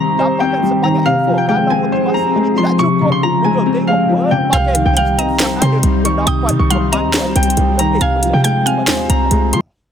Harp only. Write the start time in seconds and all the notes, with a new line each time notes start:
Already playing: A#5 C6 D#6
0.40 G5
0.84 A#5
1.06 F5
1.38 G5
1.49 G5
1.70 G#5
2.14 A#5
2.58 C6
2.79 C#6
3.12 C6
3.23 A#5
3.44 G#5
3.87 F5
4.31 G5
4.53 F5
4.86 G5
4.97 G5
5.18 A#5
5.62 C6
6.05 C#6
6.27 D#6
6.59 C#6
6.71 C6
6.92 A#5
7.36 G5
7.79 A#5
8.01 F5
8.33 G5
8.44 G5
8.66 G#5
9.10 A#5
9.53 C6